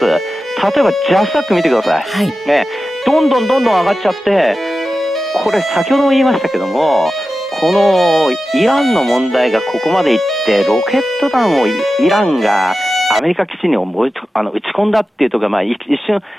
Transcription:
0.00 0.44 A4 medium
0.43 0.67 B4 medium
0.66 1.20 C#5 medium
1.21 1.52 D#5 medium
1.52 1.82 E5 medium
1.83 1.91 D#5 medium
2.06 2.28 G#4 soft
2.29 2.75 A4 soft
2.74 3.05 B4 medium
3.03 3.34 C#5 medium
3.34 3.64 B4 medium
3.64 3.88 A4 medium
3.88 4.11 F#4 soft
4.09 4.17 G#4 medium
4.34 4.56 A4 medium
4.55 4.84 E4 medium
4.55 4.86 B4 medium
4.85 5.16 C#5 medium
5.15 5.46 D#5 medium
5.46 5.90 E5 medium
5.91 6.35 C#5 medium
6.36 6.82 C5 medium
6.82 7.05 C#5 medium
7.06 7.28 D#5 medium
7.28 7.51 C5 medium
7.51 7.73 D#5 medium
7.73 7.96 C#5 medium
7.95 8.48 D#5 medium
8.48 8.78 E5 medium
8.78 9.09 F#5 medium
9.08 9.16 E5 medium
9.31 9.54 A4 medium
9.54 10.00 B4 medium
9.99 10.30 C#5 medium
10.29 10.59 D#5 medium
10.61 10.90 C#5 medium
10.89 11.34 B4 medium
11.36 11.57 A4 medium
11.58 11.80 B4 medium
11.79 12.10 C#5 medium
12.09 12.17 D5 medium
12.39 12.69 E5 medium
12.70 13.15 F#5 medium
13.15 13.19 E5 medium

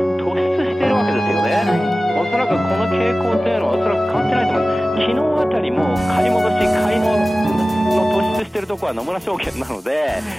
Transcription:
0.00 0.85 F#2 soft
0.00 0.61 F#3 soft
0.00 0.32 C#4 soft
0.00 0.35 F#4 soft
0.00 0.36 C#5 soft
0.00 0.84 C#5 medium
0.35 0.79 F#4 soft
0.35 0.79 C#5 soft
0.82 1.25 G#2 soft
0.82 1.68 G#5 medium
1.26 1.64 F4 soft
1.26 1.64 B4 soft
1.67 2.31 F3 medium
1.67 2.05 G#3 soft
1.67 2.05 F4 soft
1.67 2.05 B4 soft
1.67 2.10 F#5 medium
2.09 2.46 F4 soft
2.09 2.47 B4 soft
2.09 2.48 F5 medium
2.49 2.90 F#2 medium
2.49 3.33 E5 medium
2.90 3.27 F#4 soft
2.90 3.28 C#5 soft
3.31 3.68 A3 soft
3.31 3.94 A3 medium
3.31 3.69 F#4 soft
3.31 3.69 C#5 soft
3.31 3.74 D5 medium
3.72 4.09 F#4 soft
3.72 4.10 C#5 soft
3.72 4.14 E5 medium
4.13 4.53 C#2 soft
4.13 4.56 F#5 medium
4.54 4.92 F#4 soft
4.54 4.92 C#5 soft
4.54 4.95 E5 medium
4.95 5.57 A3 medium
4.95 5.32 A3 soft
4.95 5.33 F#4 soft
4.95 5.33 C#5 soft
5.37 5.74 F#4 soft
5.37 5.74 C#5 soft
5.77 6.17 F#2 medium
5.77 8.39 A3 medium
5.77 7.04 F#5 medium
6.18 6.55 F#4 soft
6.18 6.55 D#5 soft
6.59 6.97 A3 soft
6.59 6.98 F#4 soft
6.59 6.98 D#5 soft
7.01 7.40 F#4 soft
7.01 7.40 D#5 soft
7.01 7.45 G#5 medium
7.44 7.84 F#2 soft
7.44 8.39 A5 medium
7.86 8.23 F#4 soft
7.86 8.23 D#5 soft
8.28 8.39 A3 soft
8.28 8.39 F#4 soft
8.28 8.39 D#5 soft

